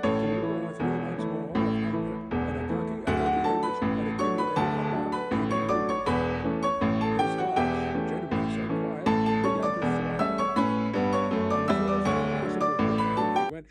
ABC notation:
X:1
M:2/4
L:1/16
Q:1/4=80
K:D
V:1 name="Grand piano"
[Ac]8- | [Ac]4 z4 | [Ff] [Ff] [Aa] [Bb]3 [cc'] [Bb] | [Afa]3 [Bb]2 [cc'] [dd'] [cc'] |
[Bb]3 [cc']2 [Aa] [Gg] [Ff] | [Geg]6 z2 | [Aa] [Aa] [cc'] [dd']3 [ee'] [cc'] | [Bb]3 [cc']2 [dd'] [ee'] [dd'] |
[cc']3 [dd']2 [Bb] [Aa] [Gg] |]
V:2 name="Grand piano" clef=bass
[A,,,A,,]2 [E,A,E]2 [E,,,E,,]2 [E,A,E]2 | [A,,,A,,]2 [E,A,E]2 [E,,,E,,]2 [E,A,E]2 | [D,,,D,,]2 [F,A,D]2 [A,,,A,,]2 [F,A,D]2 | [D,,,D,,]2 [F,A,D]2 [A,,,A,,]2 [F,A,D]2 |
[E,,,E,,]2 [E,A,C]2 [A,,,A,,]2 [E,A,C]2 | [E,,,E,,]2 [E,A,C]2 [A,,,A,,]2 [E,A,C]2 | [A,,,A,,]2 [G,A,C]2 [E,,,E,,]2 [G,A,C]2 | [A,,C]2 [G,,B,]2 [F,,A,]2 [E,,G,]2 |
[D,,,D,,]2 [F,A,D]2 [A,,,A,,]2 [F,A,D]2 |]